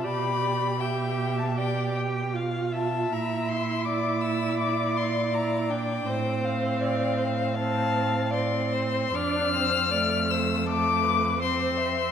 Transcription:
<<
  \new Staff \with { instrumentName = "Violin" } { \time 4/4 \key f \lydian \tempo 4 = 80 b''4 g''8. a''16 g''8 r4 a''8 | bes''8 c'''8 d'''8 e'''8 d'''8 c'''8 bes''8 g''8~ | g''8 f''4. a''4 c'''4 | f'''4. e'''8 d'''4 c'''4 | }
  \new Staff \with { instrumentName = "Violin" } { \time 4/4 \key f \lydian d''4 e''4 d''8 g''8 f''8 e''8~ | e''4 d''2. | c''4 d''8 c''8 f''4 d''8 c''8 | d''8 c''8 d''8 c''8 a'8 b'8 c''8 e''8 | }
  \new Staff \with { instrumentName = "Viola" } { \time 4/4 \key f \lydian g'4 g'4 g'4 f'4 | e'2. e'8 d'8 | c'2 c'4 c'4 | d'8 c'8 a4 a4 c'4 | }
  \new Staff \with { instrumentName = "Cello" } { \clef bass \time 4/4 \key f \lydian b,1 | bes,1 | a,1 | f,1 | }
>>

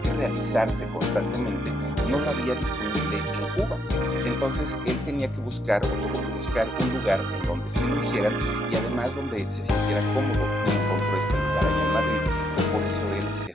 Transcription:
<<
  \new Staff \with { instrumentName = "Trumpet" } { \time 6/8 \key ees \major \tempo 4. = 62 r2. | r2. | r2. | r2. |
r2. | r8 aes'8 c''8 ces''8 ces''8 c''8~ | c''4 bes'8 aes'4 r8 | }
  \new Staff \with { instrumentName = "Tonewheel organ" } { \time 6/8 \key ees \major << { r2. | <g' bes' ees''>4 <g' bes' d''>4. bes'8 | <ees' g' c''>4. r4. | <ees' g'>4 <ees' g' bes'>4. c''8 |
<f' aes' d''>2~ <f' aes' d''>8 r8 | <ees aes c' g''>4. <ces aes ees' f'>4. | <ees bes f' g' d''>4. <fes bes g' aes' ees''>4. | } \\ { <aes c' ees'>4. <aes c' d'>4. | <f g d''>8 r2 r8 | <ees bes d''>8 r2 r8 | <aes bes c'>8 r2 r8 |
<aes c' d'>4. <aes c' d'>8 r4 | r2. | r2. | } >> }
  \new Staff \with { instrumentName = "Grand piano" } { \time 6/8 \key ees \major <aes d' ees' f' bes'>4. <aes d' f' bes'>4. | <g d' ees' bes'>2. | <g c' ees' bes'>2. | <aes ees' g' c''>2. |
<aes d' f' bes'>2. | <aes ees' c'' g''>4. <aes ees' f' ces'''>4. | <g d' ees' bes'>4. <aes ees' fes' bes'>4. | }
  \new Staff \with { instrumentName = "Grand piano" } { \clef bass \time 6/8 \key ees \major bes,4. bes,4. | ees4. r4. | c4. r4. | c4. r4. |
bes,4. r4. | aes,4. aes,4. | ees4. r4. | }
  \new Staff \with { instrumentName = "Fingered electric bass" } { \clef bass \time 6/8 \key ees \major bes,,4. bes,,8 c,8 d,8 | ees,4. ees,8 aes,,8 bes,,8 | c,4. c,8 aes,,8 bes,,8 | c,4. c,8 g,,8 aes,,8 |
bes,,4. bes,,8 f,,8 g,,8 | aes,,4. aes,,4 d,8 | ees,4. ges,,4 aes,,8 | }
  \new DrumStaff \with { instrumentName = "Drums" } \drummode { \time 6/8 <hh bd>8 hh8 <hh bd>8 <hh sn>8 hh8 hh8 | <hh bd>8 hh8 <hh bd>8 <hh sn>8 hh8 <hh bd>8 | <hh bd>8 hh8 <hh bd>8 <hh sn>8 hh8 hh8 | <hh bd>8 hh8 <hh bd>8 <hh sn>8 hh8 <hh bd>8 |
<hh bd>8 hh8 <hh bd>8 <hh sn>8 hh8 hh8 | <cymc bd>8 cymr8 <bd cymr>8 <cymr sn>8 cymr8 <bd cymr>8 | <bd cymr>8 cymr8 <bd cymr>8 <cymr sn>8 cymr8 cymr8 | }
>>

